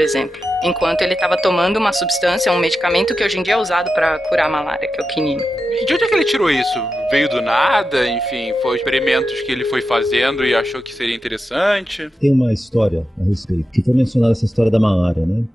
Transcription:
0.04 G#4
0.42 F#5
0.62 F5
0.81 D#5
1.00 C#5
1.19 D#5
1.38 C#5
1.95 F5
2.14 C#5
2.34 C5
2.52 A#4
2.71 C5
2.91 A#4
3.10 G#4
3.48 F#5
3.67 F5
3.86 D#5
4.05 C#5
4.25 D#5
4.44 C#5
5.01 F5
5.20 C#5
5.39 C5
5.58 A#4
5.77 C5
5.96 A#4
6.16 G#4
6.54 F#5
6.73 F5
6.92 D#5
7.11 C#5
7.30 D#5
7.50 C#5
8.07 F5
8.26 C#5
8.45 C5
8.64 A#4
8.83 C5
9.02 A#4
9.21 G#4
9.60 G#4

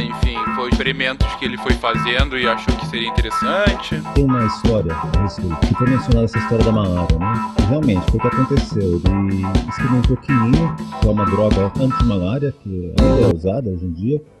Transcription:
0.10 G3 C4 E4 A4
0.22 muted clean electric guitar stroke, kick, closed hi-hat, muted conga
0.35 G3 C4 E4 A4
0.46 G3 C4 E4 A4, muted conga, high conga
0.60 muted clean electric guitar stroke
0.71 muted clean electric guitar stroke, kick, snare, closed hi-hat, high conga
0.85 muted clean electric guitar stroke, low conga
0.97 high conga
1.10 muted clean electric guitar stroke
1.20 F#3 C4 E4 A4, kick, closed hi-hat
1.34 muted clean electric guitar stroke
1.45 muted clean electric guitar stroke, muted conga, high conga
1.58 F#3 C4 E4 A4
1.70 muted clean electric guitar stroke, kick, snare, closed hi-hat
1.84 F#3 C4 E4 A4
1.94 F#3 C4 E4 A4, muted conga, high conga, low conga
2.09 muted clean electric guitar stroke
2.19 kick, closed hi-hat, muted conga
2.32 muted clean electric guitar stroke
2.43 F#3 C4 E4 A4, muted conga, high conga
2.58 muted clean electric guitar stroke
2.68 F#3 C4 E4 A4, kick, snare, closed hi-hat, muted conga, high conga
2.81 muted clean electric guitar stroke, low conga
2.93 muted clean electric guitar stroke, muted conga, high conga
3.07 F#3 C4 E4 B4
3.18 muted clean electric guitar stroke, kick, closed hi-hat, muted conga
3.30 F#3 C4 E4 A4
3.41 F#3 C4 E4 A4, open hi-hat, muted conga, high conga
3.55 muted clean electric guitar stroke
3.66 F#3 C4 E4 A4, kick, snare, closed hi-hat, muted conga
3.80 muted clean electric guitar stroke
3.91 muted clean electric guitar stroke, open hi-hat, muted conga, high conga, low conga
4.05 F#3 C4 E4 A4
4.15 muted clean electric guitar stroke, kick, closed hi-hat, muted conga
4.29 F#3 C4 E4 A4
4.39 F#3 C4 E4 A4, open hi-hat, muted conga, high conga
4.54 muted clean electric guitar stroke
4.64 muted clean electric guitar stroke, kick, snare, closed hi-hat, muted conga, high conga
4.78 muted clean electric guitar stroke, low conga
4.89 F#3 C4 E4 A4, open hi-hat, muted conga, high conga
5.03 muted clean electric guitar stroke, low conga
5.13 G3 C4 E4 A4, kick, closed hi-hat, muted conga
5.26 muted clean electric guitar stroke
5.37 muted clean electric guitar stroke, open hi-hat, high conga
5.50 G3 C4 E4 A4
5.61 muted clean electric guitar stroke, kick, snare, closed hi-hat
5.74 G3 C4 E4 A4
5.85 G3 C4 E4 A4, open hi-hat, high conga, low conga
6.00 muted clean electric guitar stroke
6.11 kick, closed hi-hat
6.23 muted clean electric guitar stroke
6.33 G3 C4 E4 A4, open hi-hat, high conga
6.47 muted clean electric guitar stroke
6.59 G3 C4 E4 A4, kick, snare, closed hi-hat, high conga
6.72 muted clean electric guitar stroke, low conga
6.83 muted clean electric guitar stroke, open hi-hat, muted conga, high conga
6.96 G3 C4 E4 B4
7.07 muted clean electric guitar stroke, kick, closed hi-hat
7.21 G3 C4 E4 A4
7.31 G3 C4 E4 A4, open hi-hat, high conga
7.46 muted clean electric guitar stroke
7.56 G3 C4 E4 A4, kick, snare, closed hi-hat, muted conga
7.70 muted clean electric guitar stroke
7.82 muted clean electric guitar stroke, open hi-hat, muted conga, high conga, low conga
7.96 G3 C4 E4 A4
8.07 muted clean electric guitar stroke, kick, closed hi-hat, muted conga
8.19 G3 C4 E4 A4
8.31 G3 C4 E4 A4, open hi-hat, muted conga, high conga
8.45 muted clean electric guitar stroke
8.55 muted clean electric guitar stroke, kick, snare, closed hi-hat, muted conga, high conga
8.70 muted clean electric guitar stroke, low conga
8.80 open hi-hat, muted conga, high conga
8.93 muted clean electric guitar stroke
9.05 F#3 C4 E4 A4, kick, closed hi-hat
9.18 muted clean electric guitar stroke
9.28 muted clean electric guitar stroke, open hi-hat, high conga
9.43 F#3 C4 E4 A4
9.54 muted clean electric guitar stroke, kick, snare, closed hi-hat
9.68 F#3 C4 E4 A4
9.78 F#3 C4 E4 A4, open hi-hat, high conga, low conga
9.92 muted clean electric guitar stroke
10.03 kick, closed hi-hat
10.17 muted clean electric guitar stroke
10.28 F#3 C4 E4 A4, open hi-hat, muted conga, high conga
10.43 muted clean electric guitar stroke
10.53 F#3 C4 E4 A4, kick, snare, closed hi-hat, muted conga, high conga
10.68 muted clean electric guitar stroke, low conga
10.78 muted clean electric guitar stroke, open hi-hat, muted conga, high conga
10.92 F#3 C4 E4 B4
11.02 muted clean electric guitar stroke, kick, closed hi-hat, muted conga
11.17 F#3 C4 E4 A4
11.27 F#3 C4 E4 A4, open hi-hat, muted conga, high conga
11.41 muted clean electric guitar stroke
11.51 F#3 C4 E4 A4, kick, snare, closed hi-hat, muted conga
11.66 muted clean electric guitar stroke
11.75 muted clean electric guitar stroke, open hi-hat, muted conga, high conga, low conga
11.90 F#3 C4 E4 A4
11.99 kick, crash
12.97 A1 G3 A3 C4 E4 G4 A4 C5, kick, crash, tambourine, muted conga
13.12 muted clean electric guitar stroke
13.22 A2, muted clean electric guitar stroke, open hi-hat, tambourine, muted conga, high conga

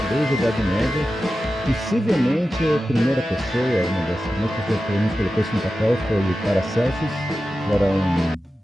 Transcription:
Already playing: A2 E3 A3
0.23 C6
0.38 A5, snare, open hi-hat
0.51 E5
0.55 A2 E3 A3, kick
0.66 C5
0.79 C6, kick, snare, open hi-hat
0.94 A5
1.01 kick
1.08 E5
1.20 A2 E3 A3 C5, snare, open hi-hat
1.37 E5
1.44 kick
1.65 A2 A3, kick, crash
1.87 A2
2.07 G2 G3, snare, crash
2.30 muted distorted electric guitar stroke
2.52 A2 A3, kick, crash
2.72 A2
2.95 E3 E4, snare, crash
3.37 A2 E3 A3, kick, floor tom, crash
3.43 A5
3.58 E3 A3, floor tom
3.71 C6
3.80 A2 E3 A3, snare, floor tom
3.87 A5
4.03 E5, floor tom
4.16 C5
4.24 kick, floor tom
4.30 E5
4.43 A3 C5, floor tom
4.49 E3
4.60 G4
4.66 A2 E3 A3, snare, floor tom
4.72 E4
4.88 E3 A3 E4, floor tom
5.10 A2 E3 A3, kick, floor tom
5.32 E3 A3, floor tom
5.52 A2 E3 A3, snare, floor tom
5.77 floor tom
6.00 kick, floor tom
6.19 E3 A3, floor tom
6.41 A2 E3 A3, snare, floor tom
6.62 E3 A3, floor tom
6.85 D3 A3 D4 A5, kick, floor tom
7.07 A3 D4, floor tom
7.17 C6
7.28 D3 A3 D4, snare, floor tom
7.34 A5
7.47 E5
7.51 floor tom
7.60 C5
7.73 E5, kick, floor tom
7.90 D4 C5
7.95 A3, floor tom
8.02 A4
8.15 D3 A3 D4 E4, snare, floor tom

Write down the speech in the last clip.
desde a Idade Média, Possivelmente a primeira pessoa, uma das primeiras pessoas pelo menos que colocou isso no papel foi o Paracelsus, que era um,